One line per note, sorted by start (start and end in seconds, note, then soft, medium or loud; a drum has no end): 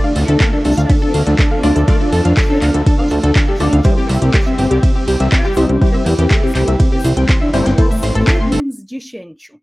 0.00 3.81 F3 medium
0.00 1.61 A3 loud
0.00 3.81 A3 medium
0.00 3.81 D4 medium
0.00 0.12 D4 medium
0.00 1.61 F4 medium
0.00 1.61 D5 loud
0.00 0.08 F5 medium
0.04 closed hi-hat soft
0.15 0.24 D2 medium
0.15 0.27 A4 medium
0.15 snare medium
0.15 closed hi-hat medium
0.15 open hi-hat loud
0.28 0.36 D2 medium
0.28 0.36 D4 medium
0.28 0.39 A4 loud
0.28 closed hi-hat medium
0.40 0.49 A4 loud
0.40 0.45 F5 medium
0.40 kick loud
0.40 snare loud
0.40 clap loud
0.40 closed hi-hat medium
0.40 ride medium
0.53 0.61 D4 medium
0.53 0.63 A4 medium
0.65 0.73 C2 loud
0.65 0.73 D4 medium
0.65 0.76 A4 loud
0.65 closed hi-hat medium
0.65 open hi-hat loud
0.77 0.86 D2 medium
0.77 0.86 A4 medium
0.77 0.82 F5 medium
0.77 closed hi-hat medium
0.90 0.98 D4 medium
0.90 1.00 A4 medium
0.90 kick loud
0.90 closed hi-hat medium
0.90 ride medium
1.02 1.10 D4 medium
1.02 1.12 A4 loud
1.14 1.23 D2 medium
1.14 1.23 A4 medium
1.14 1.19 F5 medium
1.14 closed hi-hat medium
1.14 open hi-hat loud
1.26 1.35 D2 medium
1.26 1.35 D4 medium
1.26 1.37 A4 medium
1.26 snare soft
1.26 closed hi-hat medium
1.39 1.47 D4 medium
1.39 1.49 A4 loud
1.39 kick loud
1.39 snare loud
1.39 clap loud
1.39 closed hi-hat medium
1.39 ride medium
1.51 1.59 A4 medium
1.51 1.55 F5 medium
1.63 1.72 D2 loud
1.63 1.85 A3 medium
1.63 1.72 D4 medium
1.63 1.85 F4 medium
1.63 1.74 A4 medium
1.63 1.85 D5 medium
1.63 closed hi-hat medium
1.63 open hi-hat loud
1.76 1.84 D2 medium
1.76 1.84 D4 medium
1.76 1.86 A4 loud
1.76 closed hi-hat medium
1.88 3.57 A3 loud
1.88 3.57 F4 medium
1.88 1.96 A4 medium
1.88 3.57 D5 loud
1.88 1.92 F5 medium
1.88 kick loud
1.88 closed hi-hat medium
1.88 ride medium
2.00 2.09 D4 medium
2.00 2.11 A4 medium
2.00 closed hi-hat soft
2.12 2.21 F2 loud
2.12 2.21 A4 medium
2.12 2.23 A4 loud
2.12 closed hi-hat medium
2.12 open hi-hat loud
2.25 2.33 F2 medium
2.25 2.33 D4 medium
2.25 2.29 F5 medium
2.25 closed hi-hat medium
2.25 closed hi-hat soft
2.37 2.46 A4 loud
2.37 2.48 A4 medium
2.37 kick loud
2.37 snare loud
2.37 clap loud
2.37 closed hi-hat medium
2.37 ride medium
2.50 2.58 D4 medium
2.50 2.60 A4 loud
2.62 2.70 D2 medium
2.62 2.70 D4 medium
2.62 2.66 F5 medium
2.62 clap soft
2.62 closed hi-hat medium
2.62 open hi-hat medium
2.74 2.82 D2 medium
2.74 2.82 A4 medium
2.74 2.85 A4 medium
2.74 closed hi-hat medium
2.74 closed hi-hat soft
2.86 2.95 D4 medium
2.86 2.97 A4 loud
2.86 kick loud
2.86 closed hi-hat medium
2.86 ride medium
2.99 3.07 D4 medium
2.99 3.03 F5 medium
3.10 3.19 D2 medium
3.10 3.22 A4 medium
3.10 3.19 A4 medium
3.10 closed hi-hat medium
3.10 open hi-hat loud
3.23 3.31 D2 medium
3.23 3.32 D4 medium
3.23 3.34 A4 loud
3.23 closed hi-hat medium
3.36 3.44 D4 medium
3.36 3.40 F5 medium
3.36 kick loud
3.36 snare loud
3.36 clap loud
3.36 closed hi-hat medium
3.36 ride medium
3.48 3.56 G4 medium
3.48 3.58 A4 medium
3.60 3.68 D2 loud
3.60 3.82 A3 medium
3.60 3.69 D4 medium
3.60 3.82 F4 medium
3.60 3.71 A4 loud
3.60 3.82 D5 medium
3.60 closed hi-hat medium
3.60 open hi-hat medium
3.73 3.81 D2 medium
3.73 3.81 D4 medium
3.73 3.77 F5 medium
3.73 closed hi-hat medium
3.84 8.60 E3 medium
3.84 5.54 G3 loud
3.84 7.74 G3 medium
3.84 5.80 C4 medium
3.84 5.54 E4 medium
3.84 3.95 G4 medium
3.84 3.93 G4 loud
3.84 5.54 C5 loud
3.84 kick loud
3.84 closed hi-hat medium
3.84 ride medium
3.97 4.05 C4 medium
3.97 4.08 G4 loud
3.97 closed hi-hat soft
4.09 4.18 C2 medium
4.09 4.14 E5 medium
4.09 snare medium
4.09 closed hi-hat medium
4.09 open hi-hat loud
4.22 4.30 C2 medium
4.22 4.30 C4 medium
4.22 4.32 G4 medium
4.22 closed hi-hat medium
4.33 4.45 G4 loud
4.33 4.42 G4 loud
4.33 kick loud
4.33 snare loud
4.33 clap loud
4.33 closed hi-hat medium
4.33 ride medium
4.46 4.55 C4 medium
4.46 4.51 E5 medium
4.58 4.67 G1 medium
4.58 4.67 C4 medium
4.58 4.69 G4 medium
4.58 closed hi-hat medium
4.58 open hi-hat medium
4.71 4.79 C2 medium
4.71 4.81 G4 loud
4.71 4.79 G4 loud
4.71 closed hi-hat medium
4.83 4.92 C4 medium
4.83 4.87 E5 medium
4.83 kick loud
4.83 closed hi-hat loud
4.83 closed hi-hat medium
4.83 ride medium
4.95 5.04 C4 medium
4.95 5.06 G4 medium
5.07 5.16 C2 medium
5.07 5.16 G4 loud
5.07 5.18 G4 loud
5.07 closed hi-hat medium
5.07 open hi-hat loud
5.20 5.28 C2 medium
5.20 5.28 C4 medium
5.20 5.24 E5 medium
5.20 snare soft
5.20 closed hi-hat medium
5.32 5.41 C4 medium
5.32 5.43 G4 medium
5.32 kick loud
5.32 snare loud
5.32 clap loud
5.32 closed hi-hat medium
5.32 ride medium
5.45 5.53 G4 medium
5.45 5.55 G4 loud
5.57 5.65 C2 loud
5.57 5.79 G3 medium
5.57 5.65 C4 medium
5.57 5.79 E4 medium
5.57 5.79 C5 medium
5.57 5.61 E5 medium
5.57 closed hi-hat medium
5.57 open hi-hat medium
5.69 5.77 C2 medium
5.69 5.78 C4 medium
5.69 5.80 G4 medium
5.69 closed hi-hat medium
5.81 7.51 G3 loud
5.81 7.51 E4 medium
5.81 5.90 G4 medium
5.81 5.92 G4 loud
5.81 7.51 C5 loud
5.81 kick loud
5.81 closed hi-hat medium
5.81 ride medium
5.94 6.02 C4 medium
5.94 5.98 E5 medium
5.94 closed hi-hat soft
6.06 6.14 E2 loud
6.06 6.14 G4 loud
6.06 6.17 G4 medium
6.06 closed hi-hat medium
6.06 open hi-hat loud
6.18 6.26 E2 medium
6.18 6.27 C4 medium
6.18 6.29 G4 loud
6.18 closed hi-hat medium
6.18 closed hi-hat soft
6.30 6.39 G4 medium
6.30 6.35 E5 medium
6.30 kick loud
6.30 snare loud
6.30 clap loud
6.30 closed hi-hat medium
6.30 closed hi-hat loud
6.30 ride medium
6.43 6.51 C4 medium
6.43 6.53 G4 medium
6.55 6.63 C2 medium
6.55 6.64 C4 medium
6.55 6.66 G4 loud
6.55 clap soft
6.55 closed hi-hat medium
6.55 open hi-hat loud
6.67 6.76 C2 medium
6.67 6.76 G4 medium
6.67 6.72 E5 medium
6.67 closed hi-hat medium
6.67 closed hi-hat soft
6.79 6.88 C4 medium
6.79 6.90 G4 medium
6.79 kick loud
6.79 closed hi-hat medium
6.79 ride medium
6.92 7.01 C4 medium
6.92 7.03 G4 loud
7.04 7.13 C2 medium
7.04 7.13 E4 loud
7.04 7.11 C5 medium
7.04 closed hi-hat medium
7.04 open hi-hat loud
7.17 7.25 C2 medium
7.17 7.25 C4 medium
7.17 7.24 G5 medium
7.17 closed hi-hat medium
7.28 7.37 C4 medium
7.28 7.36 C6 medium
7.28 kick loud
7.28 snare loud
7.28 clap loud
7.28 closed hi-hat medium
7.28 ride medium
7.41 7.50 D4 medium
7.41 7.48 E5 medium
7.53 7.62 G1 medium
7.53 7.75 G3 medium
7.53 7.62 C4 medium
7.53 7.75 E4 medium
7.53 7.61 G4 medium
7.53 7.75 C5 medium
7.53 snare loud
7.53 closed hi-hat medium
7.53 open hi-hat medium
7.66 7.74 G1 medium
7.66 7.74 C4 medium
7.66 7.73 G5 medium
7.66 snare loud
7.66 closed hi-hat medium
7.78 8.60 A3 loud
7.78 8.60 A3 medium
7.78 8.60 C4 medium
7.78 8.60 E4 medium
7.78 7.89 A4 loud
7.78 7.87 A4 loud
7.78 8.60 C5 loud
7.78 kick loud
7.78 closed hi-hat medium
7.78 ride medium
7.90 7.99 A3 medium
7.90 7.95 E5 medium
7.90 closed hi-hat soft
8.03 8.11 A1 medium
8.03 8.13 C6 medium
8.03 snare medium
8.03 closed hi-hat medium
8.03 open hi-hat loud
8.15 8.23 A1 medium
8.15 8.24 A3 medium
8.15 8.26 A4 loud
8.15 closed hi-hat medium
8.26 8.36 A4 medium
8.26 8.32 E5 medium
8.26 kick loud
8.26 snare loud
8.26 clap loud
8.26 closed hi-hat medium
8.26 closed hi-hat loud
8.26 ride medium
8.40 8.48 A3 medium
8.40 8.50 C6 medium
8.52 8.60 G1 medium
8.52 8.60 A3 medium
8.52 8.60 A4 loud
8.52 closed hi-hat medium
8.52 open hi-hat loud